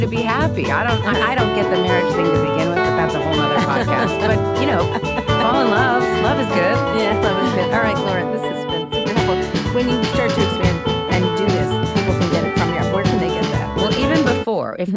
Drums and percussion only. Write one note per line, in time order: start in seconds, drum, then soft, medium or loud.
0.03 high conga medium
0.03 low conga medium
0.03 shekere soft
0.15 closed hi-hat soft
0.15 low conga medium
0.15 shekere medium
0.29 cross-stick medium
0.29 shekere soft
0.39 kick medium
0.39 high conga medium
0.39 shekere loud
0.54 shekere soft
0.62 cross-stick medium
0.62 closed hi-hat soft
0.62 high conga medium
0.62 shekere medium
0.88 kick medium
0.88 cross-stick medium
0.88 shekere medium
1.03 shekere soft
1.11 closed hi-hat soft
1.11 low conga medium
1.11 shekere medium
1.26 shekere soft
1.38 kick medium
1.38 cross-stick medium
1.38 shekere medium
1.60 closed hi-hat soft
1.60 high conga medium
1.74 cross-stick medium
1.87 kick medium
1.87 shekere medium
1.98 high conga medium
1.98 shekere soft
2.09 closed hi-hat soft
2.09 low conga medium
2.09 shekere medium
2.24 cross-stick medium
2.24 shekere soft
2.34 kick loud
2.34 high conga medium
2.34 shekere loud
2.47 shekere soft
2.58 cross-stick medium
2.58 closed hi-hat medium
2.58 high conga medium
2.58 shekere medium
2.72 shekere soft
2.84 kick medium
2.84 cross-stick medium
2.84 shekere loud
2.98 shekere soft
3.07 closed hi-hat soft
3.07 low conga medium
3.07 shekere medium
3.22 shekere soft
3.33 kick medium
3.33 cross-stick medium
3.33 shekere loud
3.56 closed hi-hat medium
3.56 high conga medium
3.56 shekere medium
3.71 cross-stick medium
3.82 kick medium
3.82 shekere medium
3.92 high conga medium
3.92 shekere soft
4.04 closed hi-hat medium
4.04 low conga medium
4.04 shekere medium
4.19 cross-stick medium
4.19 shekere soft
4.30 kick medium
4.30 high conga medium
4.30 shekere loud
4.44 shekere soft
4.55 cross-stick medium
4.55 closed hi-hat soft
4.55 shekere medium
4.69 shekere soft
4.79 kick medium
4.79 cross-stick medium
4.79 shekere medium
4.92 shekere soft
5.02 closed hi-hat soft
5.02 low conga medium
5.02 shekere medium
5.17 shekere soft
5.28 kick medium
5.28 cross-stick medium
5.28 shekere medium
5.51 closed hi-hat medium
5.51 high conga medium
5.66 cross-stick medium
5.76 kick medium
5.76 shekere medium
5.88 high conga medium
5.88 shekere soft
6.00 closed hi-hat soft
6.00 low conga medium
6.00 shekere medium
6.12 cross-stick medium
6.12 shekere soft
6.23 kick loud
6.23 high conga medium
6.23 shekere loud
6.36 shekere soft
6.48 cross-stick medium
6.48 closed hi-hat medium
6.48 high conga medium
6.48 shekere medium
6.62 shekere soft
6.73 kick medium
6.73 cross-stick medium
6.73 shekere medium
6.86 shekere soft
6.98 closed hi-hat soft
6.98 shekere medium
7.12 shekere soft
7.22 kick medium
7.22 cross-stick medium
7.22 shekere medium
7.46 closed hi-hat soft
7.46 shekere medium
7.60 cross-stick medium
7.60 high conga medium
7.71 kick medium
7.71 shekere medium
7.84 high conga medium
7.84 low conga medium
7.84 shekere soft
7.95 closed hi-hat medium
7.95 low conga medium
7.95 shekere medium
8.08 cross-stick medium
8.08 shekere soft
8.69 kick soft
8.93 kick medium
9.06 snare medium
9.16 kick loud
9.16 snare medium
9.16 crash loud
9.16 shekere loud
9.42 shekere medium
9.54 snare medium
9.54 high conga medium
9.65 kick medium
9.65 shekere medium
9.79 snare soft
9.90 low conga medium
9.90 shekere medium
10.02 snare medium
10.14 kick medium
10.14 shekere medium
10.28 snare medium
10.38 snare medium
10.38 high conga medium
10.38 shekere medium
10.52 high conga medium
10.63 kick loud
10.63 snare medium
10.63 shekere medium
10.87 snare soft
10.87 high conga medium
10.87 low conga medium
11.11 kick loud
11.11 snare medium
11.11 shekere medium
11.37 shekere medium
11.48 snare medium
11.48 high conga medium
11.59 kick medium
11.59 shekere medium
11.83 low conga medium
11.83 shekere medium
11.95 snare medium
12.08 kick loud
12.08 shekere loud
12.21 snare medium
12.31 snare medium
12.31 high conga medium
12.31 shekere medium
12.43 high conga medium
12.56 kick medium
12.56 snare medium
12.56 shekere loud
12.79 high conga medium
12.79 low conga medium
12.79 shekere medium
13.04 kick medium
13.04 snare medium
13.04 shekere loud
13.17 snare soft
13.28 shekere medium
13.40 snare medium
13.40 high conga medium
13.53 kick medium
13.53 shekere medium
13.76 low conga medium
13.76 shekere medium
13.90 snare medium
14.02 kick loud
14.02 shekere loud
14.14 snare medium
14.24 snare medium
14.24 high conga medium
14.24 shekere medium
14.37 high conga medium